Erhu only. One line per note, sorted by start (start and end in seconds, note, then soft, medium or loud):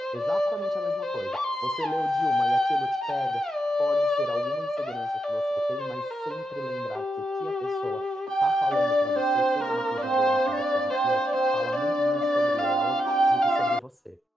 0.00 0.16 C5 medium
0.17 0.55 D5 medium
0.61 1.04 D5 medium
1.02 1.38 C5 medium
1.36 1.45 D6 medium
1.44 1.86 C6 medium
1.85 3.02 G5 loud
3.03 3.11 A#5 medium
3.10 3.54 G5 medium
3.52 4.79 D5 medium
4.77 5.25 G5 medium
5.23 5.82 D5 medium
5.80 6.12 C5 medium
6.10 6.32 A#4 medium
6.30 6.51 C5 medium
6.52 6.96 C5 medium
6.95 8.28 G4 medium
8.29 8.73 G5 medium
8.72 9.08 D5 medium
9.08 9.19 D5 medium
9.18 9.62 C5 medium
9.60 9.99 A#4 medium
9.97 10.03 D5 medium
10.02 10.48 C5 medium
10.46 10.91 D5 medium
10.90 11.26 C5 medium
11.27 11.34 D5 medium
11.33 11.74 C5 medium
11.73 12.15 D5 medium
12.16 12.60 D5 loud
12.58 13.01 F5 medium
12.99 13.43 G5 loud
13.42 13.79 F5 medium